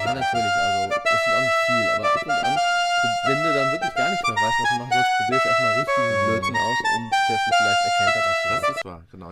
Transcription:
0, 0, Header, 1, 2, 480
1, 0, Start_track
1, 0, Tempo, 552486
1, 35, Time_signature, 4, 2, 24, 8
1, 7660, End_track
2, 0, Start_track
2, 0, Title_t, "Bandoneon"
2, 0, Program_c, 0, 23
2, 55, Note_on_c, 0, 77, 78
2, 105, Note_off_c, 0, 77, 0
2, 183, Note_on_c, 0, 79, 73
2, 282, Note_off_c, 0, 79, 0
2, 298, Note_on_c, 0, 77, 78
2, 734, Note_off_c, 0, 77, 0
2, 789, Note_on_c, 0, 74, 77
2, 836, Note_off_c, 0, 74, 0
2, 917, Note_on_c, 0, 76, 81
2, 1708, Note_off_c, 0, 76, 0
2, 1768, Note_on_c, 0, 74, 70
2, 1869, Note_off_c, 0, 74, 0
2, 1879, Note_on_c, 0, 76, 70
2, 1925, Note_off_c, 0, 76, 0
2, 1989, Note_on_c, 0, 77, 74
2, 2100, Note_off_c, 0, 77, 0
2, 2117, Note_on_c, 0, 79, 76
2, 2214, Note_off_c, 0, 79, 0
2, 2228, Note_on_c, 0, 77, 83
2, 2831, Note_on_c, 0, 76, 81
2, 2836, Note_off_c, 0, 77, 0
2, 3266, Note_off_c, 0, 76, 0
2, 3320, Note_on_c, 0, 79, 74
2, 3366, Note_off_c, 0, 79, 0
2, 3444, Note_on_c, 0, 77, 78
2, 3649, Note_off_c, 0, 77, 0
2, 3684, Note_on_c, 0, 86, 87
2, 3729, Note_off_c, 0, 86, 0
2, 3794, Note_on_c, 0, 82, 79
2, 4026, Note_off_c, 0, 82, 0
2, 4035, Note_on_c, 0, 80, 82
2, 4136, Note_off_c, 0, 80, 0
2, 4269, Note_on_c, 0, 78, 81
2, 4591, Note_off_c, 0, 78, 0
2, 4622, Note_on_c, 0, 76, 89
2, 5058, Note_off_c, 0, 76, 0
2, 5107, Note_on_c, 0, 73, 71
2, 5539, Note_off_c, 0, 73, 0
2, 5582, Note_on_c, 0, 85, 79
2, 5631, Note_off_c, 0, 85, 0
2, 5685, Note_on_c, 0, 82, 75
2, 5905, Note_off_c, 0, 82, 0
2, 5948, Note_on_c, 0, 81, 84
2, 6049, Note_off_c, 0, 81, 0
2, 6188, Note_on_c, 0, 79, 78
2, 6508, Note_off_c, 0, 79, 0
2, 6530, Note_on_c, 0, 77, 95
2, 7011, Note_on_c, 0, 76, 79
2, 7016, Note_off_c, 0, 77, 0
2, 7450, Note_off_c, 0, 76, 0
2, 7498, Note_on_c, 0, 74, 73
2, 7547, Note_off_c, 0, 74, 0
2, 7617, Note_on_c, 0, 76, 67
2, 7660, Note_off_c, 0, 76, 0
2, 7660, End_track
0, 0, End_of_file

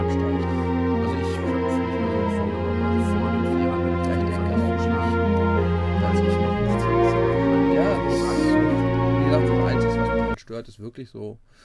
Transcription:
0, 0, Header, 1, 6, 480
1, 0, Start_track
1, 0, Key_signature, -4, "minor"
1, 0, Tempo, 710059
1, 1693, Time_signature, 12, 3, 24, 8
1, 1693, Tempo, 683371
1, 3613, Tempo, 708383
1, 4093, Tempo, 758534
1, 4573, Tempo, 664452
1, 6013, Tempo, 702576
1, 7137, End_track
2, 0, Start_track
2, 0, Title_t, "Violin section"
2, 0, Program_c, 0, 48
2, 0, Note_on_c, 0, 68, 33
2, 243, Note_off_c, 0, 68, 0
2, 261, Note_on_c, 0, 70, 32
2, 982, Note_off_c, 0, 70, 0
2, 982, Note_on_c, 0, 72, 35
2, 1685, Note_off_c, 0, 72, 0
2, 1694, Note_on_c, 0, 72, 35
2, 3104, Note_off_c, 0, 72, 0
2, 3131, Note_on_c, 0, 70, 36
2, 3847, Note_off_c, 0, 70, 0
2, 3850, Note_on_c, 0, 72, 43
2, 4573, Note_on_c, 0, 73, 41
2, 4575, Note_off_c, 0, 72, 0
2, 5985, Note_off_c, 0, 73, 0
2, 6017, Note_on_c, 0, 73, 38
2, 7137, Note_off_c, 0, 73, 0
2, 7137, End_track
3, 0, Start_track
3, 0, Title_t, "Violin section"
3, 0, Program_c, 1, 48
3, 39, Note_on_c, 1, 70, 34
3, 1678, Note_off_c, 1, 70, 0
3, 1704, Note_on_c, 1, 68, 37
3, 2404, Note_off_c, 1, 68, 0
3, 2424, Note_on_c, 1, 65, 32
3, 3137, Note_off_c, 1, 65, 0
3, 3144, Note_on_c, 1, 65, 40
3, 3840, Note_off_c, 1, 65, 0
3, 3856, Note_on_c, 1, 68, 47
3, 4578, Note_off_c, 1, 68, 0
3, 4580, Note_on_c, 1, 70, 44
3, 6017, Note_off_c, 1, 70, 0
3, 6023, Note_on_c, 1, 70, 46
3, 7137, Note_off_c, 1, 70, 0
3, 7137, End_track
4, 0, Start_track
4, 0, Title_t, "Viola section"
4, 0, Program_c, 2, 48
4, 0, Note_on_c, 2, 68, 28
4, 263, Note_off_c, 2, 68, 0
4, 263, Note_on_c, 2, 67, 35
4, 984, Note_off_c, 2, 67, 0
4, 988, Note_on_c, 2, 64, 31
4, 1696, Note_off_c, 2, 64, 0
4, 1702, Note_on_c, 2, 65, 33
4, 3135, Note_on_c, 2, 70, 42
4, 3136, Note_off_c, 2, 65, 0
4, 3835, Note_off_c, 2, 70, 0
4, 3846, Note_on_c, 2, 68, 38
4, 4573, Note_off_c, 2, 68, 0
4, 4575, Note_on_c, 2, 67, 41
4, 5284, Note_off_c, 2, 67, 0
4, 5310, Note_on_c, 2, 65, 37
4, 6006, Note_off_c, 2, 65, 0
4, 6021, Note_on_c, 2, 66, 45
4, 6730, Note_off_c, 2, 66, 0
4, 6731, Note_on_c, 2, 70, 37
4, 7137, Note_off_c, 2, 70, 0
4, 7137, End_track
5, 0, Start_track
5, 0, Title_t, "Cello section"
5, 0, Program_c, 3, 48
5, 15, Note_on_c, 3, 61, 41
5, 255, Note_off_c, 3, 61, 0
5, 257, Note_on_c, 3, 60, 44
5, 623, Note_off_c, 3, 60, 0
5, 633, Note_on_c, 3, 58, 39
5, 746, Note_on_c, 3, 61, 42
5, 748, Note_off_c, 3, 58, 0
5, 982, Note_off_c, 3, 61, 0
5, 983, Note_on_c, 3, 60, 44
5, 1335, Note_off_c, 3, 60, 0
5, 1339, Note_on_c, 3, 58, 41
5, 1454, Note_on_c, 3, 56, 43
5, 1456, Note_off_c, 3, 58, 0
5, 1693, Note_off_c, 3, 56, 0
5, 1699, Note_on_c, 3, 58, 49
5, 2057, Note_off_c, 3, 58, 0
5, 2069, Note_on_c, 3, 56, 45
5, 2177, Note_on_c, 3, 58, 43
5, 2184, Note_off_c, 3, 56, 0
5, 2407, Note_on_c, 3, 60, 49
5, 2412, Note_off_c, 3, 58, 0
5, 2877, Note_off_c, 3, 60, 0
5, 2891, Note_on_c, 3, 56, 54
5, 3132, Note_off_c, 3, 56, 0
5, 3134, Note_on_c, 3, 58, 53
5, 3614, Note_off_c, 3, 58, 0
5, 3614, Note_on_c, 3, 56, 46
5, 3848, Note_off_c, 3, 56, 0
5, 3851, Note_on_c, 3, 53, 58
5, 4090, Note_off_c, 3, 53, 0
5, 4095, Note_on_c, 3, 55, 53
5, 4336, Note_off_c, 3, 55, 0
5, 4339, Note_on_c, 3, 56, 55
5, 4574, Note_on_c, 3, 65, 68
5, 4576, Note_off_c, 3, 56, 0
5, 5063, Note_off_c, 3, 65, 0
5, 5063, Note_on_c, 3, 61, 56
5, 5756, Note_off_c, 3, 61, 0
5, 5774, Note_on_c, 3, 63, 63
5, 6015, Note_off_c, 3, 63, 0
5, 6015, Note_on_c, 3, 61, 64
5, 6486, Note_off_c, 3, 61, 0
5, 6493, Note_on_c, 3, 60, 52
5, 6730, Note_off_c, 3, 60, 0
5, 6735, Note_on_c, 3, 58, 51
5, 7137, Note_off_c, 3, 58, 0
5, 7137, End_track
6, 0, Start_track
6, 0, Title_t, "Double bass section"
6, 0, Program_c, 4, 48
6, 0, Note_on_c, 4, 41, 31
6, 1664, Note_off_c, 4, 41, 0
6, 1690, Note_on_c, 4, 41, 38
6, 4547, Note_off_c, 4, 41, 0
6, 4572, Note_on_c, 4, 34, 45
6, 7137, Note_off_c, 4, 34, 0
6, 7137, End_track
0, 0, End_of_file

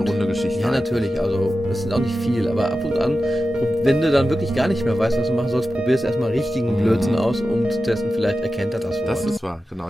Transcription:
0, 0, Header, 1, 2, 480
1, 0, Start_track
1, 0, Tempo, 631579
1, 1252, Time_signature, 4, 2, 24, 8
1, 7123, End_track
2, 0, Start_track
2, 0, Title_t, "Steel-string acoustic guitar"
2, 0, Program_c, 0, 25
2, 0, Note_on_c, 0, 56, 69
2, 0, Note_on_c, 0, 58, 47
2, 0, Note_on_c, 0, 70, 56
2, 49, Note_on_c, 0, 75, 54
2, 285, Note_off_c, 0, 70, 0
2, 288, Note_on_c, 0, 70, 52
2, 524, Note_off_c, 0, 75, 0
2, 527, Note_on_c, 0, 75, 50
2, 770, Note_off_c, 0, 70, 0
2, 773, Note_on_c, 0, 70, 52
2, 1009, Note_on_c, 0, 43, 72
2, 1068, Note_off_c, 0, 56, 0
2, 1239, Note_off_c, 0, 43, 0
2, 1249, Note_on_c, 0, 43, 69
2, 1490, Note_off_c, 0, 58, 0
2, 1493, Note_on_c, 0, 58, 55
2, 1729, Note_off_c, 0, 70, 0
2, 1732, Note_on_c, 0, 70, 52
2, 1969, Note_off_c, 0, 75, 0
2, 1972, Note_on_c, 0, 75, 56
2, 2210, Note_off_c, 0, 70, 0
2, 2213, Note_on_c, 0, 70, 52
2, 2452, Note_off_c, 0, 75, 0
2, 2455, Note_on_c, 0, 75, 51
2, 2691, Note_off_c, 0, 70, 0
2, 2694, Note_on_c, 0, 70, 52
2, 2931, Note_off_c, 0, 75, 0
2, 2934, Note_on_c, 0, 75, 57
2, 3162, Note_off_c, 0, 43, 0
2, 3171, Note_on_c, 0, 43, 69
2, 3410, Note_off_c, 0, 58, 0
2, 3414, Note_on_c, 0, 58, 48
2, 3653, Note_off_c, 0, 70, 0
2, 3656, Note_on_c, 0, 70, 53
2, 3890, Note_off_c, 0, 75, 0
2, 3893, Note_on_c, 0, 75, 58
2, 4128, Note_off_c, 0, 70, 0
2, 4131, Note_on_c, 0, 70, 54
2, 4368, Note_off_c, 0, 75, 0
2, 4371, Note_on_c, 0, 75, 50
2, 4602, Note_off_c, 0, 70, 0
2, 4605, Note_on_c, 0, 70, 51
2, 4846, Note_off_c, 0, 75, 0
2, 4849, Note_on_c, 0, 75, 52
2, 5091, Note_on_c, 0, 56, 64
2, 5092, Note_off_c, 0, 43, 0
2, 5329, Note_off_c, 0, 58, 0
2, 5332, Note_on_c, 0, 58, 48
2, 5572, Note_off_c, 0, 70, 0
2, 5575, Note_on_c, 0, 70, 54
2, 5809, Note_off_c, 0, 75, 0
2, 5812, Note_on_c, 0, 75, 60
2, 6047, Note_off_c, 0, 70, 0
2, 6050, Note_on_c, 0, 70, 53
2, 6289, Note_off_c, 0, 75, 0
2, 6292, Note_on_c, 0, 75, 54
2, 6529, Note_off_c, 0, 70, 0
2, 6533, Note_on_c, 0, 70, 50
2, 6769, Note_off_c, 0, 75, 0
2, 6773, Note_on_c, 0, 75, 64
2, 7008, Note_off_c, 0, 56, 0
2, 7017, Note_on_c, 0, 56, 72
2, 7123, Note_off_c, 0, 56, 0
2, 7123, Note_off_c, 0, 58, 0
2, 7123, Note_off_c, 0, 70, 0
2, 7123, Note_off_c, 0, 75, 0
2, 7123, End_track
0, 0, End_of_file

